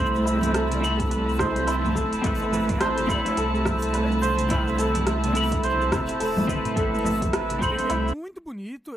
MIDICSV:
0, 0, Header, 1, 6, 480
1, 0, Start_track
1, 0, Key_signature, 0, "minor"
1, 0, Tempo, 566038
1, 1897, Time_signature, 4, 2, 24, 8
1, 6907, End_track
2, 0, Start_track
2, 0, Title_t, "Santur"
2, 0, Program_c, 0, 15
2, 0, Note_on_c, 0, 64, 100
2, 0, Note_on_c, 0, 69, 79
2, 0, Note_on_c, 0, 72, 100
2, 0, Note_on_c, 0, 76, 88
2, 210, Note_off_c, 0, 64, 0
2, 213, Note_on_c, 0, 64, 96
2, 458, Note_off_c, 0, 69, 0
2, 462, Note_on_c, 0, 69, 76
2, 697, Note_off_c, 0, 76, 0
2, 701, Note_on_c, 0, 76, 71
2, 937, Note_on_c, 0, 71, 85
2, 988, Note_off_c, 0, 72, 0
2, 1177, Note_on_c, 0, 72, 105
2, 1228, Note_off_c, 0, 71, 0
2, 1413, Note_off_c, 0, 64, 0
2, 1416, Note_on_c, 0, 64, 101
2, 1654, Note_off_c, 0, 69, 0
2, 1657, Note_on_c, 0, 69, 76
2, 1893, Note_off_c, 0, 76, 0
2, 1897, Note_on_c, 0, 76, 80
2, 2141, Note_on_c, 0, 71, 80
2, 2192, Note_off_c, 0, 72, 0
2, 2379, Note_on_c, 0, 72, 101
2, 2430, Note_off_c, 0, 71, 0
2, 2615, Note_off_c, 0, 64, 0
2, 2618, Note_on_c, 0, 64, 103
2, 2858, Note_off_c, 0, 69, 0
2, 2861, Note_on_c, 0, 69, 84
2, 3095, Note_off_c, 0, 76, 0
2, 3098, Note_on_c, 0, 76, 78
2, 3340, Note_on_c, 0, 71, 86
2, 3391, Note_off_c, 0, 72, 0
2, 3575, Note_on_c, 0, 72, 103
2, 3626, Note_off_c, 0, 71, 0
2, 3817, Note_off_c, 0, 64, 0
2, 3821, Note_on_c, 0, 64, 105
2, 4055, Note_off_c, 0, 69, 0
2, 4058, Note_on_c, 0, 69, 78
2, 4296, Note_off_c, 0, 76, 0
2, 4299, Note_on_c, 0, 76, 81
2, 4536, Note_on_c, 0, 71, 71
2, 4587, Note_off_c, 0, 72, 0
2, 4780, Note_on_c, 0, 72, 102
2, 4831, Note_off_c, 0, 71, 0
2, 5015, Note_off_c, 0, 64, 0
2, 5018, Note_on_c, 0, 64, 94
2, 5253, Note_off_c, 0, 69, 0
2, 5257, Note_on_c, 0, 69, 82
2, 5495, Note_off_c, 0, 76, 0
2, 5499, Note_on_c, 0, 76, 77
2, 5729, Note_off_c, 0, 69, 0
2, 5733, Note_on_c, 0, 69, 84
2, 5971, Note_off_c, 0, 76, 0
2, 5974, Note_on_c, 0, 76, 74
2, 6215, Note_on_c, 0, 71, 83
2, 6266, Note_off_c, 0, 72, 0
2, 6457, Note_on_c, 0, 72, 100
2, 6508, Note_off_c, 0, 71, 0
2, 6690, Note_off_c, 0, 64, 0
2, 6693, Note_on_c, 0, 64, 99
2, 6907, Note_off_c, 0, 64, 0
2, 6907, Note_off_c, 0, 69, 0
2, 6907, Note_off_c, 0, 72, 0
2, 6907, Note_off_c, 0, 76, 0
2, 6907, End_track
3, 0, Start_track
3, 0, Title_t, "String section"
3, 0, Program_c, 1, 48
3, 0, Note_on_c, 1, 45, 67
3, 0, Note_on_c, 1, 57, 89
3, 0, Note_on_c, 1, 60, 71
3, 0, Note_on_c, 1, 81, 79
3, 0, Note_on_c, 1, 83, 84
3, 6619, Note_on_c, 1, 76, 72
3, 6648, Note_off_c, 1, 81, 0
3, 6907, Note_off_c, 1, 45, 0
3, 6907, Note_off_c, 1, 57, 0
3, 6907, Note_off_c, 1, 60, 0
3, 6907, Note_off_c, 1, 76, 0
3, 6907, Note_off_c, 1, 83, 0
3, 6907, End_track
4, 0, Start_track
4, 0, Title_t, "Clean electric guitar"
4, 0, Program_c, 2, 27
4, 0, Note_on_c, 2, 60, 76
4, 0, Note_on_c, 2, 64, 70
4, 0, Note_on_c, 2, 69, 66
4, 0, Note_on_c, 2, 83, 84
4, 665, Note_off_c, 2, 60, 0
4, 669, Note_off_c, 2, 64, 0
4, 675, Note_off_c, 2, 69, 0
4, 681, Note_off_c, 2, 83, 0
4, 682, Note_on_c, 2, 60, 82
4, 692, Note_on_c, 2, 64, 77
4, 704, Note_on_c, 2, 69, 80
4, 713, Note_on_c, 2, 83, 97
4, 1866, Note_off_c, 2, 60, 0
4, 1871, Note_off_c, 2, 64, 0
4, 1877, Note_off_c, 2, 69, 0
4, 1880, Note_on_c, 2, 60, 79
4, 1882, Note_off_c, 2, 83, 0
4, 1894, Note_on_c, 2, 64, 67
4, 1903, Note_on_c, 2, 69, 69
4, 1915, Note_on_c, 2, 71, 79
4, 2585, Note_off_c, 2, 60, 0
4, 2592, Note_off_c, 2, 64, 0
4, 2597, Note_off_c, 2, 69, 0
4, 2602, Note_on_c, 2, 60, 86
4, 2603, Note_off_c, 2, 71, 0
4, 2612, Note_on_c, 2, 64, 75
4, 2624, Note_on_c, 2, 69, 79
4, 2638, Note_on_c, 2, 83, 97
4, 3786, Note_off_c, 2, 60, 0
4, 3791, Note_off_c, 2, 64, 0
4, 3797, Note_off_c, 2, 69, 0
4, 3804, Note_off_c, 2, 83, 0
4, 3806, Note_on_c, 2, 60, 76
4, 3817, Note_on_c, 2, 64, 68
4, 3828, Note_on_c, 2, 69, 70
4, 3840, Note_on_c, 2, 83, 84
4, 4508, Note_off_c, 2, 60, 0
4, 4514, Note_off_c, 2, 64, 0
4, 4519, Note_off_c, 2, 69, 0
4, 4519, Note_on_c, 2, 60, 84
4, 4525, Note_off_c, 2, 83, 0
4, 4530, Note_on_c, 2, 64, 74
4, 4544, Note_on_c, 2, 69, 76
4, 4552, Note_on_c, 2, 83, 95
4, 5469, Note_off_c, 2, 60, 0
4, 5474, Note_off_c, 2, 64, 0
4, 5481, Note_off_c, 2, 69, 0
4, 5485, Note_off_c, 2, 83, 0
4, 5489, Note_on_c, 2, 60, 88
4, 5497, Note_on_c, 2, 64, 85
4, 5503, Note_on_c, 2, 69, 79
4, 5507, Note_on_c, 2, 71, 102
4, 5710, Note_off_c, 2, 60, 0
4, 5714, Note_off_c, 2, 64, 0
4, 5717, Note_off_c, 2, 69, 0
4, 5719, Note_off_c, 2, 71, 0
4, 5725, Note_on_c, 2, 60, 71
4, 5734, Note_on_c, 2, 64, 69
4, 5746, Note_on_c, 2, 69, 67
4, 5758, Note_on_c, 2, 71, 78
4, 6428, Note_off_c, 2, 60, 0
4, 6432, Note_off_c, 2, 64, 0
4, 6436, Note_on_c, 2, 60, 88
4, 6438, Note_off_c, 2, 69, 0
4, 6444, Note_off_c, 2, 71, 0
4, 6449, Note_on_c, 2, 64, 74
4, 6462, Note_on_c, 2, 69, 76
4, 6473, Note_on_c, 2, 83, 92
4, 6907, Note_off_c, 2, 60, 0
4, 6907, Note_off_c, 2, 64, 0
4, 6907, Note_off_c, 2, 69, 0
4, 6907, Note_off_c, 2, 83, 0
4, 6907, End_track
5, 0, Start_track
5, 0, Title_t, "Sub bass"
5, 0, Program_c, 3, 38
5, 0, Note_on_c, 3, 36, 81
5, 1713, Note_off_c, 3, 36, 0
5, 1803, Note_on_c, 3, 28, 92
5, 1862, Note_off_c, 3, 28, 0
5, 1904, Note_on_c, 3, 33, 95
5, 2677, Note_off_c, 3, 33, 0
5, 2858, Note_on_c, 3, 36, 88
5, 5015, Note_off_c, 3, 36, 0
5, 5020, Note_on_c, 3, 28, 87
5, 5185, Note_off_c, 3, 28, 0
5, 5261, Note_on_c, 3, 28, 84
5, 5680, Note_off_c, 3, 28, 0
5, 5740, Note_on_c, 3, 33, 97
5, 6515, Note_off_c, 3, 33, 0
5, 6696, Note_on_c, 3, 36, 82
5, 6907, Note_off_c, 3, 36, 0
5, 6907, End_track
6, 0, Start_track
6, 0, Title_t, "Drums"
6, 133, Note_on_c, 9, 82, 21
6, 218, Note_off_c, 9, 82, 0
6, 230, Note_on_c, 9, 82, 82
6, 315, Note_off_c, 9, 82, 0
6, 350, Note_on_c, 9, 64, 85
6, 366, Note_on_c, 9, 42, 45
6, 374, Note_on_c, 9, 82, 33
6, 434, Note_off_c, 9, 64, 0
6, 451, Note_off_c, 9, 42, 0
6, 459, Note_off_c, 9, 82, 0
6, 461, Note_on_c, 9, 37, 82
6, 461, Note_on_c, 9, 42, 59
6, 470, Note_on_c, 9, 82, 48
6, 546, Note_off_c, 9, 37, 0
6, 546, Note_off_c, 9, 42, 0
6, 554, Note_off_c, 9, 82, 0
6, 599, Note_on_c, 9, 63, 61
6, 607, Note_on_c, 9, 42, 53
6, 615, Note_on_c, 9, 82, 21
6, 684, Note_off_c, 9, 63, 0
6, 691, Note_off_c, 9, 42, 0
6, 700, Note_off_c, 9, 82, 0
6, 713, Note_on_c, 9, 82, 78
6, 798, Note_off_c, 9, 82, 0
6, 838, Note_on_c, 9, 60, 59
6, 844, Note_on_c, 9, 36, 101
6, 846, Note_on_c, 9, 42, 42
6, 855, Note_on_c, 9, 82, 30
6, 923, Note_off_c, 9, 60, 0
6, 929, Note_off_c, 9, 36, 0
6, 931, Note_off_c, 9, 42, 0
6, 939, Note_off_c, 9, 82, 0
6, 943, Note_on_c, 9, 42, 57
6, 952, Note_on_c, 9, 82, 39
6, 1028, Note_off_c, 9, 42, 0
6, 1036, Note_off_c, 9, 82, 0
6, 1094, Note_on_c, 9, 82, 24
6, 1179, Note_off_c, 9, 82, 0
6, 1179, Note_on_c, 9, 60, 67
6, 1181, Note_on_c, 9, 37, 73
6, 1182, Note_on_c, 9, 36, 108
6, 1182, Note_on_c, 9, 63, 62
6, 1190, Note_on_c, 9, 82, 74
6, 1264, Note_off_c, 9, 60, 0
6, 1266, Note_off_c, 9, 37, 0
6, 1267, Note_off_c, 9, 36, 0
6, 1267, Note_off_c, 9, 63, 0
6, 1275, Note_off_c, 9, 82, 0
6, 1324, Note_on_c, 9, 42, 47
6, 1332, Note_on_c, 9, 82, 30
6, 1409, Note_off_c, 9, 42, 0
6, 1417, Note_off_c, 9, 82, 0
6, 1421, Note_on_c, 9, 42, 53
6, 1429, Note_on_c, 9, 82, 41
6, 1506, Note_off_c, 9, 42, 0
6, 1514, Note_off_c, 9, 82, 0
6, 1565, Note_on_c, 9, 64, 83
6, 1573, Note_on_c, 9, 82, 22
6, 1650, Note_off_c, 9, 64, 0
6, 1658, Note_off_c, 9, 82, 0
6, 1662, Note_on_c, 9, 36, 56
6, 1667, Note_on_c, 9, 82, 75
6, 1747, Note_off_c, 9, 36, 0
6, 1752, Note_off_c, 9, 82, 0
6, 1803, Note_on_c, 9, 42, 44
6, 1811, Note_on_c, 9, 82, 34
6, 1888, Note_off_c, 9, 42, 0
6, 1896, Note_off_c, 9, 82, 0
6, 1900, Note_on_c, 9, 42, 58
6, 1902, Note_on_c, 9, 36, 118
6, 1908, Note_on_c, 9, 82, 42
6, 1985, Note_off_c, 9, 42, 0
6, 1987, Note_off_c, 9, 36, 0
6, 1993, Note_off_c, 9, 82, 0
6, 2044, Note_on_c, 9, 63, 35
6, 2051, Note_on_c, 9, 82, 20
6, 2129, Note_off_c, 9, 63, 0
6, 2136, Note_off_c, 9, 82, 0
6, 2138, Note_on_c, 9, 64, 77
6, 2148, Note_on_c, 9, 82, 75
6, 2223, Note_off_c, 9, 64, 0
6, 2233, Note_off_c, 9, 82, 0
6, 2280, Note_on_c, 9, 64, 79
6, 2282, Note_on_c, 9, 42, 45
6, 2285, Note_on_c, 9, 36, 100
6, 2290, Note_on_c, 9, 82, 32
6, 2365, Note_off_c, 9, 64, 0
6, 2367, Note_off_c, 9, 42, 0
6, 2370, Note_off_c, 9, 36, 0
6, 2375, Note_off_c, 9, 82, 0
6, 2379, Note_on_c, 9, 37, 80
6, 2379, Note_on_c, 9, 42, 62
6, 2387, Note_on_c, 9, 82, 43
6, 2464, Note_off_c, 9, 37, 0
6, 2464, Note_off_c, 9, 42, 0
6, 2472, Note_off_c, 9, 82, 0
6, 2523, Note_on_c, 9, 42, 52
6, 2525, Note_on_c, 9, 63, 59
6, 2532, Note_on_c, 9, 82, 23
6, 2608, Note_off_c, 9, 42, 0
6, 2610, Note_off_c, 9, 63, 0
6, 2617, Note_off_c, 9, 82, 0
6, 2622, Note_on_c, 9, 36, 101
6, 2627, Note_on_c, 9, 82, 76
6, 2706, Note_off_c, 9, 36, 0
6, 2712, Note_off_c, 9, 82, 0
6, 2757, Note_on_c, 9, 60, 73
6, 2764, Note_on_c, 9, 42, 46
6, 2773, Note_on_c, 9, 82, 32
6, 2842, Note_off_c, 9, 60, 0
6, 2849, Note_off_c, 9, 42, 0
6, 2858, Note_off_c, 9, 82, 0
6, 2860, Note_on_c, 9, 42, 59
6, 2868, Note_on_c, 9, 82, 42
6, 2945, Note_off_c, 9, 42, 0
6, 2953, Note_off_c, 9, 82, 0
6, 3012, Note_on_c, 9, 82, 24
6, 3097, Note_off_c, 9, 82, 0
6, 3097, Note_on_c, 9, 64, 85
6, 3099, Note_on_c, 9, 37, 77
6, 3103, Note_on_c, 9, 36, 60
6, 3107, Note_on_c, 9, 82, 70
6, 3182, Note_off_c, 9, 64, 0
6, 3184, Note_off_c, 9, 37, 0
6, 3187, Note_off_c, 9, 36, 0
6, 3192, Note_off_c, 9, 82, 0
6, 3242, Note_on_c, 9, 42, 46
6, 3250, Note_on_c, 9, 82, 34
6, 3327, Note_off_c, 9, 42, 0
6, 3335, Note_off_c, 9, 82, 0
6, 3340, Note_on_c, 9, 42, 56
6, 3348, Note_on_c, 9, 82, 41
6, 3424, Note_off_c, 9, 42, 0
6, 3433, Note_off_c, 9, 82, 0
6, 3480, Note_on_c, 9, 60, 67
6, 3491, Note_on_c, 9, 82, 22
6, 3564, Note_off_c, 9, 60, 0
6, 3576, Note_off_c, 9, 82, 0
6, 3585, Note_on_c, 9, 60, 57
6, 3585, Note_on_c, 9, 63, 54
6, 3586, Note_on_c, 9, 82, 75
6, 3670, Note_off_c, 9, 60, 0
6, 3670, Note_off_c, 9, 63, 0
6, 3671, Note_off_c, 9, 82, 0
6, 3719, Note_on_c, 9, 42, 49
6, 3723, Note_on_c, 9, 63, 58
6, 3727, Note_on_c, 9, 82, 33
6, 3803, Note_off_c, 9, 42, 0
6, 3808, Note_off_c, 9, 63, 0
6, 3812, Note_off_c, 9, 82, 0
6, 3816, Note_on_c, 9, 42, 58
6, 3822, Note_on_c, 9, 36, 121
6, 3825, Note_on_c, 9, 82, 43
6, 3901, Note_off_c, 9, 42, 0
6, 3907, Note_off_c, 9, 36, 0
6, 3910, Note_off_c, 9, 82, 0
6, 3967, Note_on_c, 9, 82, 21
6, 4051, Note_off_c, 9, 82, 0
6, 4057, Note_on_c, 9, 42, 34
6, 4066, Note_on_c, 9, 82, 82
6, 4142, Note_off_c, 9, 42, 0
6, 4150, Note_off_c, 9, 82, 0
6, 4197, Note_on_c, 9, 42, 49
6, 4203, Note_on_c, 9, 64, 84
6, 4206, Note_on_c, 9, 82, 33
6, 4282, Note_off_c, 9, 42, 0
6, 4288, Note_off_c, 9, 64, 0
6, 4290, Note_off_c, 9, 82, 0
6, 4296, Note_on_c, 9, 37, 78
6, 4296, Note_on_c, 9, 42, 63
6, 4305, Note_on_c, 9, 82, 45
6, 4381, Note_off_c, 9, 37, 0
6, 4381, Note_off_c, 9, 42, 0
6, 4390, Note_off_c, 9, 82, 0
6, 4441, Note_on_c, 9, 42, 57
6, 4442, Note_on_c, 9, 63, 72
6, 4449, Note_on_c, 9, 82, 21
6, 4526, Note_off_c, 9, 42, 0
6, 4526, Note_off_c, 9, 63, 0
6, 4534, Note_off_c, 9, 82, 0
6, 4537, Note_on_c, 9, 42, 36
6, 4546, Note_on_c, 9, 82, 80
6, 4622, Note_off_c, 9, 42, 0
6, 4630, Note_off_c, 9, 82, 0
6, 4674, Note_on_c, 9, 60, 67
6, 4680, Note_on_c, 9, 42, 47
6, 4684, Note_on_c, 9, 36, 97
6, 4689, Note_on_c, 9, 82, 31
6, 4759, Note_off_c, 9, 60, 0
6, 4765, Note_off_c, 9, 42, 0
6, 4769, Note_off_c, 9, 36, 0
6, 4773, Note_off_c, 9, 82, 0
6, 4778, Note_on_c, 9, 42, 61
6, 4787, Note_on_c, 9, 82, 42
6, 4863, Note_off_c, 9, 42, 0
6, 4872, Note_off_c, 9, 82, 0
6, 4930, Note_on_c, 9, 82, 22
6, 5015, Note_off_c, 9, 82, 0
6, 5020, Note_on_c, 9, 36, 106
6, 5021, Note_on_c, 9, 37, 77
6, 5021, Note_on_c, 9, 42, 31
6, 5023, Note_on_c, 9, 60, 63
6, 5026, Note_on_c, 9, 63, 61
6, 5029, Note_on_c, 9, 82, 73
6, 5105, Note_off_c, 9, 36, 0
6, 5106, Note_off_c, 9, 37, 0
6, 5106, Note_off_c, 9, 42, 0
6, 5108, Note_off_c, 9, 60, 0
6, 5111, Note_off_c, 9, 63, 0
6, 5114, Note_off_c, 9, 82, 0
6, 5163, Note_on_c, 9, 42, 48
6, 5172, Note_on_c, 9, 82, 31
6, 5248, Note_off_c, 9, 42, 0
6, 5257, Note_off_c, 9, 82, 0
6, 5261, Note_on_c, 9, 42, 54
6, 5270, Note_on_c, 9, 82, 42
6, 5346, Note_off_c, 9, 42, 0
6, 5354, Note_off_c, 9, 82, 0
6, 5399, Note_on_c, 9, 64, 93
6, 5403, Note_on_c, 9, 48, 52
6, 5411, Note_on_c, 9, 82, 22
6, 5484, Note_off_c, 9, 64, 0
6, 5487, Note_off_c, 9, 48, 0
6, 5496, Note_off_c, 9, 82, 0
6, 5499, Note_on_c, 9, 47, 77
6, 5500, Note_on_c, 9, 36, 61
6, 5508, Note_on_c, 9, 82, 78
6, 5584, Note_off_c, 9, 47, 0
6, 5585, Note_off_c, 9, 36, 0
6, 5592, Note_off_c, 9, 82, 0
6, 5642, Note_on_c, 9, 42, 47
6, 5642, Note_on_c, 9, 45, 77
6, 5650, Note_on_c, 9, 82, 33
6, 5727, Note_off_c, 9, 42, 0
6, 5727, Note_off_c, 9, 45, 0
6, 5735, Note_off_c, 9, 82, 0
6, 5739, Note_on_c, 9, 36, 127
6, 5741, Note_on_c, 9, 42, 58
6, 5749, Note_on_c, 9, 82, 45
6, 5824, Note_off_c, 9, 36, 0
6, 5825, Note_off_c, 9, 42, 0
6, 5834, Note_off_c, 9, 82, 0
6, 5872, Note_on_c, 9, 63, 40
6, 5891, Note_on_c, 9, 82, 23
6, 5957, Note_off_c, 9, 63, 0
6, 5976, Note_off_c, 9, 82, 0
6, 5976, Note_on_c, 9, 64, 94
6, 5987, Note_on_c, 9, 82, 85
6, 6061, Note_off_c, 9, 64, 0
6, 6072, Note_off_c, 9, 82, 0
6, 6121, Note_on_c, 9, 36, 98
6, 6122, Note_on_c, 9, 64, 79
6, 6124, Note_on_c, 9, 42, 51
6, 6132, Note_on_c, 9, 82, 34
6, 6206, Note_off_c, 9, 36, 0
6, 6206, Note_off_c, 9, 64, 0
6, 6209, Note_off_c, 9, 42, 0
6, 6217, Note_off_c, 9, 82, 0
6, 6218, Note_on_c, 9, 37, 83
6, 6218, Note_on_c, 9, 42, 63
6, 6227, Note_on_c, 9, 82, 44
6, 6303, Note_off_c, 9, 37, 0
6, 6303, Note_off_c, 9, 42, 0
6, 6311, Note_off_c, 9, 82, 0
6, 6353, Note_on_c, 9, 63, 71
6, 6360, Note_on_c, 9, 42, 57
6, 6369, Note_on_c, 9, 82, 24
6, 6438, Note_off_c, 9, 63, 0
6, 6445, Note_off_c, 9, 42, 0
6, 6454, Note_off_c, 9, 82, 0
6, 6458, Note_on_c, 9, 36, 92
6, 6465, Note_on_c, 9, 82, 82
6, 6543, Note_off_c, 9, 36, 0
6, 6549, Note_off_c, 9, 82, 0
6, 6597, Note_on_c, 9, 60, 63
6, 6602, Note_on_c, 9, 42, 47
6, 6611, Note_on_c, 9, 82, 31
6, 6682, Note_off_c, 9, 60, 0
6, 6687, Note_off_c, 9, 42, 0
6, 6695, Note_off_c, 9, 82, 0
6, 6697, Note_on_c, 9, 42, 53
6, 6705, Note_on_c, 9, 82, 44
6, 6782, Note_off_c, 9, 42, 0
6, 6790, Note_off_c, 9, 82, 0
6, 6852, Note_on_c, 9, 82, 23
6, 6907, Note_off_c, 9, 82, 0
6, 6907, End_track
0, 0, End_of_file